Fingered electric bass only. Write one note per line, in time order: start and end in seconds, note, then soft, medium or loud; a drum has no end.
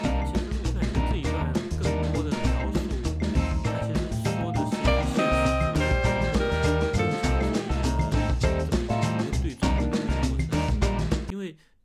0.05 0.28 C2 medium
0.65 0.88 A#1 medium
0.95 1.18 A#1 medium
1.25 1.37 D#2 medium
1.41 1.52 D#2 medium
1.55 muted fingered electric bass stroke soft
1.71 2.27 D#2 medium
2.45 2.68 C2 medium
3.05 3.28 D#2 medium
3.35 3.58 D#2 medium
3.65 3.78 A2 medium
3.81 3.92 A2 medium
3.95 muted fingered electric bass stroke soft
4.11 4.67 A2 medium
4.85 5.08 C2 loud
5.31 5.64 C2 medium
5.75 5.88 D#2 loud
6.04 6.27 A#1 loud
6.51 6.84 D#2 medium
6.95 7.07 G2 medium
7.24 7.47 C2 loud
7.70 8.03 C2 medium
8.14 8.26 A2 loud
8.43 8.66 D#2 loud
8.90 9.23 A2 medium
9.32 9.45 C2 medium
9.63 9.86 C2 loud
10.08 10.42 C2 loud
10.53 10.65 D#2 loud
10.82 11.05 A#1 loud